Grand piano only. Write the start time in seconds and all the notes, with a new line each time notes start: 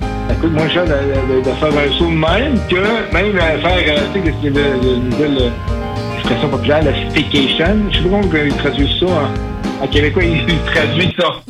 0.02 G#2 C4 G#4 G5
0.58 C4 G#4 G5
1.16 C4 G#4 G5
1.43 C4 G#4 G5
1.70 C4 G#4 G5
2.28 D#3 G4 D5 D#5
2.85 G4 D5 D#5
3.42 D4 G4 D#5
3.69 D4 G4 D#5
3.98 D3 G4 D#5
4.55 A#2 A#3 G#4 C#5
4.62 D5
5.12 A#3 G#4 D5
5.69 A#3 G#4 D5
5.97 A#3 G#4 D5
6.25 A#3 G#4 C#5
6.32 D5
6.82 G2 A#3 G4 F5
7.38 G#3 G4 F5
7.45 A#3
7.94 A#3 G4 F5
8.23 A#3 G4 G5
8.51 A#3 G4 F5
9.08 G#2 C4 G#4 G5
9.64 C4 G#4 G5
10.22 A#2 A#3 G#4 D5
10.49 A#3 G#4 D5
10.77 A#3 G#4 C#5
10.85 D5